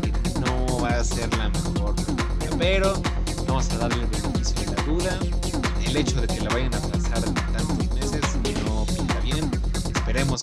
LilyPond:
<<
  \new Staff \with { instrumentName = "Synth arpeggio sound" } { \clef bass \time 4/4 \key ges \lydian \tempo 4 = 139 f8 ges8 f'8 ees8 ges8 ges8 f'8 ees8 | f8 ges8 f'8 ees8 ges8 ges8 f'8 ees8 | f8 ges8 f'8 ees8 ges8 ges8 f'8 ees8 | f8 ges8 f'8 ees8 ges8 ges8 f'8 ees8 |
f8 ges8 f'8 ees8 ges8 aes8 ges8 aes8 | f8 ges8 f'8 ees8 ges8 ges8 f'8 ees8 | }
  \new Staff \with { instrumentName = "Ambient pad" } { \clef bass \time 4/4 \key ges \lydian f1~ | f1~ | f1~ | f1~ |
f1 | f1 | }
  \new Staff \with { instrumentName = "Analog synth bass" } { \clef bass \time 4/4 \key ges \lydian r16 f,,16 f,,16 f,,16 r16 f,,16 f,,16 f,,16 r16 f,,16 f,,16 f,,16 r16 f,,16 f,,16 f,,16 | r16 f,,16 f,,16 f,,16 r16 f,,16 f,,16 f,,16 r16 f,,16 f,,16 f,,16 r16 f,,16 f,,16 f,,16 | r16 f,,16 f,,16 f,,16 r16 f,,16 f,,16 f,,16 r16 f,,16 f,,16 f,,16 r16 f,,16 f,,16 f,,16 | r16 f,,16 f,,16 f,,16 r16 f,,16 f,,16 f,,16 r16 f,,16 f,,16 f,,16 r16 f,,16 f,,16 f,,16 |
r16 f,,16 f,,16 f,,16 r16 f,,16 f,,16 f,,16 r16 f,,16 f,,16 f,,16 r16 f,,16 f,,16 f,,16 | r16 f,,16 f,,16 f,,16 r16 f,,16 f,,16 f,,16 r16 f,,16 f,,16 f,,16 r16 f,,16 f,,16 f,,16 | }
  \new DrumStaff \with { instrumentName = "Drums" } \drummode { \time 4/4 <hh bd tamb>16 <hc tamb>16 <hho tamb>16 <hh tamb toml>16 <hc hh bd tamb>16 tamb16 <hho tamb>16 <hh tamb toml>16 <hh bd tamb>16 tamb16 <hho tamb>16 <hh tamb>16 <hc hh bd tamb>8 <hho tamb>16 <hh tamb>16 | <hh bd tamb>16 tamb16 <hho tamb>16 <hh tamb toml>16 <hc hh bd tamb>16 tamb16 <hho tamb>16 <hh tamb toml>16 <hh bd tamb>16 tamb16 <hho tamb>16 <hh tamb>16 <hc hh bd tamb>8 <hho tamb>16 <hh tamb>16 | <hh bd tamb>16 <hc tamb>16 <hho tamb>16 <hh tamb toml>16 <hc hh bd tamb>16 tamb16 <hho tamb>16 <hh tamb toml>16 <hh bd tamb>16 tamb16 <hho tamb>16 <hh tamb>16 <hc hh bd tamb>8 <hho tamb>16 <hh tamb>16 | <hh bd tamb>16 tamb16 <hho tamb>16 <hh tamb toml>16 <hc hh bd tamb>16 tamb16 <hho tamb>16 <hh tamb toml>16 <hh bd tamb>16 tamb16 <hho tamb>16 <hh tamb>16 <hc hh bd tamb>8 <hho tamb>16 <hh tamb>16 |
<hh bd tamb>16 <hc tamb>16 <hho tamb>16 <hh tamb toml>16 <hc hh bd tamb>16 tamb16 <hho tamb>16 <hh tamb toml>16 <hh bd tamb>16 tamb16 <hho tamb toml>16 <hh tamb>16 <hc hh bd tamb>16 <tamb toml>16 <hho sn tamb>16 <hh sn tamb>16 | <cymc hh bd tamb>16 tamb16 <hho tamb>16 <hh tamb toml>16 <hc hh bd tamb>16 tamb16 <hho tamb>16 <hh tamb toml>16 <hh bd tamb>16 tamb16 <hho tamb>16 <hh tamb>16 <hc hh bd tamb>8 <hho tamb>16 <hh tamb>16 | }
>>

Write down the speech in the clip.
que no va a ser la mejor película. Pero vamos a darle el beneficio de la duda. El hecho de que la vayan a trazar tantos meses no pinta bien. Esperemos